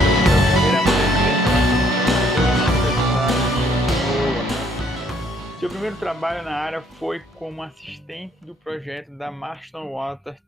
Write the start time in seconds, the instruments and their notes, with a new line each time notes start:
Already playing: overdriven electric guitar F#2 C#3 F#3 A3, string machine F#4 C#5 E5 A5, lead electric guitar B5
0.10 overdriven electric guitar F#3 A3 C#4
0.26 picked electric bass F#1, lead electric guitar A5, kick, open hi-hat
0.41 overdriven electric guitar F#3 A3 C#4, muted overdriven electric guitar stroke
0.55 overdriven electric guitar C#3 F#3 A3 C#4, lead electric guitar B5, muted overdriven electric guitar stroke
0.71 muted overdriven electric guitar stroke
0.85 picked electric bass F#1, overdriven electric guitar F#2 C#3 F#3 A3 C#4, lead electric guitar A5, snare, open hi-hat
1.15 overdriven electric guitar C#3 F#3 A3 C#4, lead electric guitar A5
1.30 overdriven electric guitar F#3 A3 C#4
1.44 picked electric bass B1, overdriven electric guitar B2 F#3 B3 D4, string machine B4 D5 A5, lead electric guitar A5, kick, open hi-hat
1.91 overdriven electric guitar F#3 B3 D4
2.06 picked electric bass B1, overdriven electric guitar B2 F#3 B3 D4, snare, open hi-hat
2.36 picked electric bass B1, overdriven electric guitar B2 F#3 B3 D4, lead electric guitar F#5, kick
2.52 overdriven electric guitar F#3 B3 D4, snare
2.67 picked electric bass F#2, lead electric guitar D5, kick, open hi-hat
2.83 overdriven electric guitar F#3 B3 D4, muted overdriven electric guitar stroke
2.97 picked electric bass B1, overdriven electric guitar B2 F#3 B3 D4, muted overdriven electric guitar stroke
3.14 muted overdriven electric guitar stroke
3.27 picked electric bass B1, overdriven electric guitar B2 F#3 B3 D4, snare, open hi-hat
3.57 picked electric bass B1, overdriven electric guitar B2 F#3 B3 D4
3.73 overdriven electric guitar F#3 B3 D4
3.88 picked electric bass A1, overdriven electric guitar A2 E3 G3 A3 C#4 E4, string machine G4 C#5 E5 A5, kick, crash
4.18 picked electric bass A1
4.33 overdriven electric guitar G3 C#4 E4
4.49 picked electric bass A1, overdriven electric guitar A2 E3 G3 C#4 E4, snare, open hi-hat
4.78 overdriven electric guitar E3 G3 C#4 E4, lead electric guitar F#5, kick
4.93 overdriven electric guitar G3 C#4 E4, lead electric guitar E5, snare
5.09 picked electric bass A1, lead electric guitar C#5, kick, open hi-hat
5.25 overdriven electric guitar G3 C#4 E4, muted overdriven electric guitar stroke
5.39 overdriven electric guitar E3 G3 C#4 E4, muted overdriven electric guitar stroke
5.54 muted overdriven electric guitar stroke
5.69 picked electric bass A1, overdriven electric guitar A2 E3 G3 C#4 E4, lead electric guitar C#5, snare, open hi-hat
5.99 overdriven electric guitar E3 G3 C#4 E4, lead electric guitar B4
6.15 overdriven electric guitar G3 C#4 E4
6.30 picked electric bass G1, overdriven electric guitar G2 D3 G3 B3 D4, string machine D5 F#5 B5, kick, open hi-hat
6.76 overdriven electric guitar G3 B3 D4
6.89 picked electric bass G1, overdriven electric guitar G2 D3, snare, open hi-hat
6.94 overdriven electric guitar G3 B3 D4
7.21 picked electric bass G1, overdriven electric guitar D3 G3 B3, kick
7.25 overdriven electric guitar D4
7.37 overdriven electric guitar G3 B3 D4
7.51 picked electric bass D2, kick, open hi-hat
7.66 overdriven electric guitar G3 B3 D4, muted overdriven electric guitar stroke
7.81 picked electric bass G1, overdriven electric guitar D3 G3 B3 D4, muted overdriven electric guitar stroke
7.97 muted overdriven electric guitar stroke
8.10 picked electric bass G1, overdriven electric guitar G2 D3 G3, snare, open hi-hat
8.14 overdriven electric guitar B3 D4
8.41 picked electric bass G1, overdriven electric guitar D3 G3 B3
8.45 overdriven electric guitar D4
8.59 overdriven electric guitar G3 B3 D4